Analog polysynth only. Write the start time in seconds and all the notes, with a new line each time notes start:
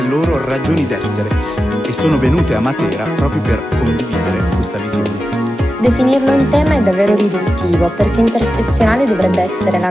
Already playing: C#3 D#4 F4 G#4 C#5
0.23 D#4 F#4 G#4 B4
0.50 D#4 F#4 G#4 B4
0.91 D#4 F#4 G#4 B4
1.30 D#4 F#4 G#4 B4
1.57 D#4 F#4 G#4 B4
1.98 D#4 F#4 G#4 B4
2.37 D#4 F#4 G#4 B4
2.64 D#4 F#4 G#4 C#5
3.05 D#4 F#4 G#4 B4
3.44 D#4 F#4 G#4 B4
3.71 D#4 F#4 G#4 A#4
4.13 D#4 F#4 G#4 B4
4.25 C#4 F4 G#4 A#4
4.79 C#4 F4 G#4 C#5
5.19 C#4 F4 G#4 A#4
5.59 C#4 F4 G#4 C#5
5.86 C#4 F4 G#4 C#5
6.27 C#4 F4 G#4 A#4
6.66 C#4 F4 G#4 A#4
6.93 C#4 F4 G#4 A#4
7.34 C#4 F4 G#4 C#5
7.73 C#4 F4 G#4 C#5
8.00 C#4 F4 G#4 A#4
8.41 C#4 F4 G#4 A#4
8.80 D#4 F#4 G#4 B4
9.07 D#4 F#4 G#4 A#4
9.48 D#4 F#4 G#4 B4